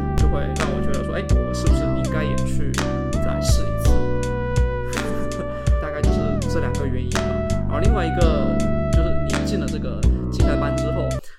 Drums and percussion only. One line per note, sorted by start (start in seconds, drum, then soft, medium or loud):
0.19 kick medium
0.19 closed hi-hat medium
0.56 closed hi-hat medium
0.61 clap loud
0.94 closed hi-hat soft
1.29 kick medium
1.29 closed hi-hat soft
1.67 kick loud
1.67 closed hi-hat medium
2.05 closed hi-hat medium
2.38 closed hi-hat medium
2.74 closed hi-hat medium
2.79 clap loud
3.13 closed hi-hat medium
3.48 kick loud
3.48 closed hi-hat soft
3.85 kick loud
3.85 closed hi-hat medium
4.23 closed hi-hat medium
4.56 kick medium
4.56 closed hi-hat medium
4.93 closed hi-hat medium
4.97 clap loud
5.32 closed hi-hat soft
5.67 kick medium
5.67 closed hi-hat soft
6.04 kick loud
6.04 closed hi-hat medium
6.42 closed hi-hat medium
6.75 closed hi-hat medium
7.12 closed hi-hat medium
7.16 clap loud
7.50 closed hi-hat soft
7.85 kick medium
7.85 closed hi-hat soft
8.21 kick loud
8.21 closed hi-hat medium
8.60 closed hi-hat medium
8.93 kick medium
8.93 closed hi-hat medium
9.30 closed hi-hat medium
9.34 clap loud
9.68 closed hi-hat medium
10.03 kick medium
10.03 closed hi-hat medium
10.40 kick loud
10.40 closed hi-hat medium
10.78 closed hi-hat medium
11.11 closed hi-hat medium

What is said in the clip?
就会让我觉得说，哎，我是不是应该也去再试一次？大概就是这两个原因吧。然后另外一个，就是你进了这个竞赛班之后，